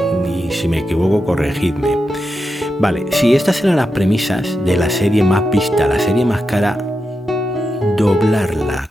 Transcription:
nylon-string guitar
Already playing: E3
0.00 A2 C#5
0.26 C#4
0.50 B4
0.77 A4
1.03 B2
1.30 C#3
1.56 D3
1.83 G#4
2.10 A4
2.36 F#4
2.62 A4
2.88 F#3
3.13 D3 D5
3.40 A3
3.66 F#4
3.92 D4
4.44 F#3
4.68 B2 D#4 F#4 B4
4.93 E4
5.21 F#4
5.46 D#4
5.57 A4
5.72 G#4
5.98 D#4 F#4
6.22 B2
6.50 D#4
6.76 D#4
7.03 D#4
7.28 D#4 F#4
7.54 D#4 E4
7.80 A2 G#4
8.07 A4
8.12 G#4
8.22 A4
8.61 F#4

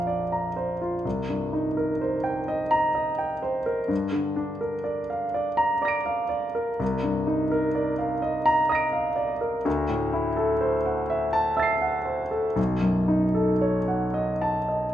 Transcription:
grand piano
Already playing: A#1 F2 D4 F4 C5 D5 F5 A#5
0.07 D5
0.32 A#5
0.56 C5
0.82 F4
1.05 C2
1.29 G2
1.53 D#4
1.77 A#4
2.01 C5
2.24 G5
2.48 D#5
2.71 A#5
2.95 D#5
3.18 G5
3.42 C5
3.66 A#4
3.88 G2
4.12 D3
4.36 D4
4.61 A#4
4.84 D5
5.10 F5
5.34 D5
5.57 A#5
5.82 D5 D6 A#6
5.88 D7
6.06 F5
6.29 D5
6.55 A#4
6.79 C2
7.03 G2
7.27 D#4
7.51 A#4
7.75 D5
7.98 F5
8.22 D#5
8.46 A#5
8.69 D#5 D#6 A#6
8.75 D7
8.93 F5
9.16 D5
9.41 A#4
9.65 D2
9.89 A2
10.13 E4
10.36 A4
10.61 C5
10.86 F#5
11.10 E5
11.33 A5
11.57 E5 E6 A6
11.63 C7
11.81 F#5
12.05 C5
12.31 A4
12.56 B1
12.81 F#2
13.08 D#4
13.34 A4
13.61 C#5
13.88 F#5
14.14 D#5
14.42 A5
14.68 D#5

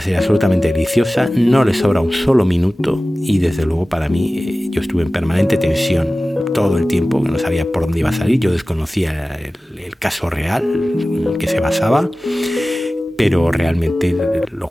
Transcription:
tine electric piano
0.17 F#3 A3 E4 C#5
1.15 F#3 A3 D#4 E4 B4
1.48 A3 F#4
1.80 B3 G#4
2.79 D#3 C#4 F#4
4.09 G#3 C4 F#4
5.39 C#3 B3 E4 C#5
6.36 D#4 B4
6.69 B3 G#4
7.01 C#3 G#3 B3 E4
7.34 D#4 B4
8.00 B2 A3 D#4
10.61 B3 G#4
10.94 E3 G#3 D#4
11.26 D#4 B4
11.47 E4 C#5
11.91 D#4 A4
12.24 B3 G#4
12.56 D#4 B4
13.22 C#3 B3 E4
13.87 C#4 A4
14.19 E4 C#5
14.41 C5

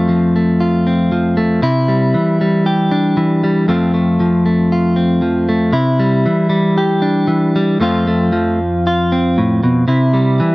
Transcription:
clean electric guitar
Already playing: F2 A3 C4 F4
0.09 F3
0.36 A3
0.60 F4
0.87 C4
1.12 F3
1.37 A3
1.62 C3 E4
1.88 G3
2.14 E3
2.41 G3
2.66 G4
2.91 D4
3.17 E3
3.44 G3
3.68 F2 F3 A3 C4 F4
3.94 A3
4.20 F3
4.46 A3
4.72 F4
4.96 C4
5.22 F3
5.49 A3
5.72 C3 E4
5.99 G3
6.26 E3
6.49 G3
6.78 G4
7.02 D4
7.27 E3
7.56 G3
7.80 F2 F3 A3 C4 F4
8.07 A3
8.32 F3
8.87 F4
9.12 C4
9.38 A2
9.63 B2
9.88 C3 E4
10.14 G3
10.40 E3

